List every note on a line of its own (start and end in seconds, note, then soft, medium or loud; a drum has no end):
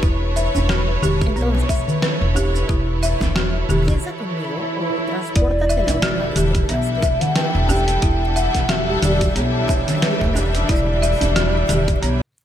0.00 0.46 E1 loud
0.00 5.34 E3 medium
0.00 12.22 E4 medium
0.00 0.35 E4 medium
0.00 5.36 A4 medium
0.00 5.36 B4 medium
0.00 5.36 C#5 medium
0.00 kick loud
0.00 cabasa soft
0.36 0.47 E5 medium
0.36 djembe slap soft
0.36 cabasa medium
0.55 0.96 E1 medium
0.55 djembe slap medium
0.55 djembe bass medium
0.55 cabasa soft
0.69 0.80 F#4 medium
0.69 snare loud
0.69 cabasa soft
1.02 1.28 E1 medium
1.02 1.35 G4 medium
1.02 djembe tone soft
1.02 low conga medium
1.02 cabasa medium
1.21 kick loud
1.21 cabasa soft
1.36 1.61 B1 medium
1.36 1.68 B3 medium
1.36 cabasa soft
1.55 djembe slap medium
1.69 1.83 E1 medium
1.69 1.80 E5 loud
1.69 kick medium
1.69 cabasa medium
1.88 low conga medium
1.88 cabasa soft
2.02 2.34 B4 medium
2.02 snare loud
2.02 cabasa soft
2.21 2.63 E1 medium
2.35 2.68 G4 medium
2.35 djembe tone medium
2.35 djembe bass medium
2.35 cabasa medium
2.54 djembe slap soft
2.54 cabasa soft
2.69 3.13 E1 medium
2.69 3.01 E4 medium
2.69 kick loud
2.69 cabasa soft
3.02 3.13 E5 loud
3.02 djembe slap soft
3.02 cabasa medium
3.21 3.63 E1 medium
3.21 kick medium
3.21 snare soft
3.21 djembe slap medium
3.21 djembe bass medium
3.21 cabasa soft
3.36 3.47 F#4 medium
3.36 snare loud
3.36 cabasa soft
3.69 3.94 E1 medium
3.69 4.01 G4 medium
3.69 djembe tone soft
3.69 low conga medium
3.69 cabasa medium
3.88 kick loud
3.88 cabasa soft
4.02 swell medium
5.35 5.79 E1 loud
5.35 12.22 E3 medium
5.35 5.68 E4 medium
5.35 6.32 D5 loud
5.35 kick loud
5.35 closed hi-hat medium
5.35 cabasa soft
5.69 5.80 E5 medium
5.69 cabasa medium
5.74 12.22 E5 medium
5.87 6.29 E1 medium
5.87 closed hi-hat soft
5.87 djembe bass medium
5.87 cabasa soft
5.98 12.15 A4 medium
6.02 6.13 F#4 medium
6.02 snare loud
6.02 closed hi-hat medium
6.02 cabasa soft
6.13 12.22 G3 medium
6.36 6.61 E1 medium
6.36 6.68 G4 medium
6.36 closed hi-hat medium
6.36 djembe slap soft
6.36 djembe tone soft
6.36 low conga medium
6.36 cabasa medium
6.44 12.22 D4 medium
6.55 kick loud
6.55 closed hi-hat soft
6.55 cabasa soft
6.69 6.94 B1 medium
6.69 7.01 B3 medium
6.69 7.23 E5 loud
6.69 closed hi-hat medium
6.69 cabasa soft
7.02 7.16 E1 medium
7.02 7.13 E5 loud
7.02 kick loud
7.02 cabasa medium
7.21 7.37 F#5 loud
7.21 closed hi-hat soft
7.21 low conga medium
7.21 cabasa soft
7.36 7.68 B4 medium
7.36 7.69 G5 loud
7.36 snare loud
7.36 closed hi-hat medium
7.36 cabasa soft
7.55 7.96 E1 loud
7.69 8.01 G4 medium
7.69 8.37 G5 loud
7.69 djembe slap soft
7.69 djembe tone medium
7.69 djembe bass medium
7.69 cabasa medium
7.88 closed hi-hat soft
7.88 cabasa soft
8.02 8.46 E1 medium
8.02 8.34 E4 medium
8.02 kick loud
8.02 closed hi-hat medium
8.02 cabasa soft
8.36 8.47 E5 loud
8.36 8.71 F#5 loud
8.36 cabasa medium
8.55 8.96 E1 medium
8.55 kick medium
8.55 snare soft
8.55 closed hi-hat soft
8.55 cabasa soft
8.69 8.80 F#4 medium
8.69 9.02 E5 medium
8.69 snare loud
8.69 closed hi-hat medium
8.69 cabasa soft
9.02 9.28 E1 medium
9.02 9.34 G4 medium
9.02 9.34 D5 medium
9.02 closed hi-hat medium
9.02 djembe slap soft
9.02 djembe tone soft
9.02 low conga medium
9.02 cabasa medium
9.21 kick loud
9.21 closed hi-hat soft
9.21 cabasa soft
9.36 9.61 B1 loud
9.36 9.68 B3 medium
9.36 10.32 C#5 medium
9.36 closed hi-hat medium
9.36 cabasa soft
9.68 9.83 E1 medium
9.68 9.80 E5 loud
9.68 kick loud
9.68 djembe slap medium
9.68 djembe tone soft
9.68 cabasa medium
9.88 closed hi-hat soft
9.88 djembe tone medium
9.88 low conga medium
9.88 cabasa soft
10.02 10.34 B4 medium
10.02 snare loud
10.02 closed hi-hat medium
10.02 cabasa soft
10.21 10.63 E1 loud
10.21 kick medium
10.21 djembe slap medium
10.35 10.68 G4 medium
10.35 djembe slap medium
10.35 djembe bass medium
10.35 cabasa medium
10.55 closed hi-hat soft
10.55 djembe tone medium
10.55 cabasa soft
10.69 11.13 E1 loud
10.69 11.01 E4 medium
10.69 11.99 D5 medium
10.69 kick loud
10.69 closed hi-hat medium
10.69 cabasa soft
11.02 11.13 E5 loud
11.02 cabasa medium
11.21 11.63 E1 medium
11.21 closed hi-hat soft
11.21 djembe bass medium
11.21 cabasa soft
11.36 11.47 F#4 medium
11.36 snare loud
11.36 closed hi-hat medium
11.36 cabasa soft
11.69 11.94 E1 medium
11.69 12.01 G4 medium
11.69 closed hi-hat medium
11.69 djembe slap soft
11.69 djembe tone soft
11.69 low conga medium
11.69 cabasa medium
11.88 kick loud
11.88 closed hi-hat soft
11.88 cabasa soft
11.95 12.22 B4 medium
12.02 12.22 B1 medium
12.02 12.22 B3 medium
12.02 12.22 C#5 loud
12.02 closed hi-hat medium
12.02 cabasa soft